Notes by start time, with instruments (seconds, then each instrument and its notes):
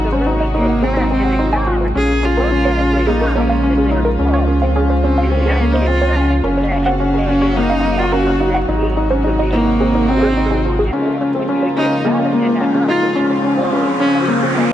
Already playing: sub bass G#1, string section C3 F#3 G#3 D#4 F#4
0.13 felt piano C#4, synth arpeggio sound C5
0.27 felt piano D#4
0.40 synth arpeggio sound D#5
0.54 viola A#3, felt piano D#4
0.69 synth arpeggio sound F#5
0.82 felt piano C4, viola C4, synth arpeggio sound G#4
0.97 felt piano D#4, synth arpeggio sound C5
1.11 felt piano C4, viola C4, synth arpeggio sound C5
1.25 synth arpeggio sound F#5
1.39 felt piano D#4, synth arpeggio sound C6
1.53 felt piano D#4, synth arpeggio sound G#5
1.67 felt piano F4, synth arpeggio sound F#5
1.81 synth arpeggio sound C5
1.95 sub bass A#1, string section C#3 F3 A#3 F4, felt piano C#4, viola G#4
2.09 synth arpeggio sound G#4
2.23 felt piano C#4, viola F4
2.37 felt piano C4, synth arpeggio sound A#4
2.52 felt piano C#4
2.65 synth arpeggio sound C#5
2.80 felt piano C#4
2.93 synth arpeggio sound F5
3.07 felt piano A#3, viola D#4, synth arpeggio sound G#4
3.21 felt piano C#4, synth arpeggio sound A#4
3.35 felt piano A#3, viola C#4, synth arpeggio sound C#5
3.49 synth arpeggio sound F5
3.64 felt piano C#4
3.77 felt piano C#4, synth arpeggio sound G#4
3.91 felt piano D#4
4.05 synth arpeggio sound A#4
4.19 sub bass C#2, felt piano C#4, string section C5
4.34 synth arpeggio sound C#5
4.48 felt piano C#4
4.62 felt piano C4, synth arpeggio sound F5
4.76 felt piano C#4, synth arpeggio sound G#4
4.90 synth arpeggio sound C5
5.03 viola C4, felt piano C#4, synth arpeggio sound C#5
5.18 synth arpeggio sound F5
5.30 felt piano C4, viola C#4
5.46 felt piano C#4, synth arpeggio sound G#4
5.60 felt piano A#3
5.73 viola D#4, synth arpeggio sound C5
5.87 felt piano C4, viola F4
6.02 felt piano C4, synth arpeggio sound C#5
6.16 felt piano C#4
6.30 synth arpeggio sound F5
6.43 sub bass F#1, string section F#3 A#3 F#4 F5, felt piano C#4, synth arpeggio sound A#4
6.58 synth arpeggio sound C#5
6.71 felt piano C#4, synth arpeggio sound F5
6.86 felt piano C4, synth arpeggio sound F#5
7.00 felt piano C#4
7.14 synth arpeggio sound A#4
7.28 felt piano C#4, viola C#4
7.42 synth arpeggio sound C#5
7.57 felt piano A#3, viola D#4
7.70 felt piano C#4, synth arpeggio sound F5
7.85 felt piano A#3
7.98 viola F4, synth arpeggio sound F#5
8.12 felt piano C#4, viola F#4, synth arpeggio sound A#4
8.26 felt piano C#4, synth arpeggio sound C#5
8.40 felt piano D#4, synth arpeggio sound F5
8.54 synth arpeggio sound F#5
8.68 sub bass G#1, string section C3 G#3 D#4 F#4, felt piano D#4
8.83 synth arpeggio sound G#4
8.97 felt piano D#4
9.11 felt piano C#4, synth arpeggio sound C5
9.24 felt piano D#4
9.39 synth arpeggio sound D#5
9.53 viola A#3, felt piano D#4
9.67 synth arpeggio sound F#5
9.80 felt piano C4, synth arpeggio sound G#4
9.95 felt piano D#4, synth arpeggio sound C5
10.08 viola C4, felt piano C4, synth arpeggio sound F#5
10.22 synth arpeggio sound G#4
10.37 felt piano D#4
10.51 felt piano D#4, synth arpeggio sound G#4
10.65 felt piano F4
10.79 synth arpeggio sound G#4
10.92 sub bass A#1, string section C#3 F3 G#3 A#3 F4, felt piano C#4, riser
11.07 synth arpeggio sound G#4
11.21 felt piano C#4
11.35 felt piano C4, synth arpeggio sound A#4
11.49 felt piano C#4
11.63 synth arpeggio sound C#5
11.77 felt piano C#4, viola D#4
11.91 synth arpeggio sound F5
12.05 felt piano A#3, synth arpeggio sound G#4
12.19 felt piano C#4, synth arpeggio sound A#4
12.33 felt piano A#3, synth arpeggio sound C#5
12.47 synth arpeggio sound F5
12.61 felt piano C#4
12.74 felt piano C#4, synth arpeggio sound G#4
12.88 felt piano D#4, viola F4
13.03 synth arpeggio sound A#4
13.16 sub bass C#2, string section C#3 F3 C4, felt piano C#4
13.31 synth arpeggio sound C#5
13.44 felt piano C#4
13.57 felt piano C4, synth arpeggio sound F5
13.72 felt piano C#4, synth arpeggio sound G#4
13.87 synth arpeggio sound C5
14.00 felt piano C#4, viola C#4, synth arpeggio sound C#5
14.15 synth arpeggio sound F5
14.28 felt piano A#3
14.43 felt piano C4, synth arpeggio sound G#4
14.56 felt piano A#3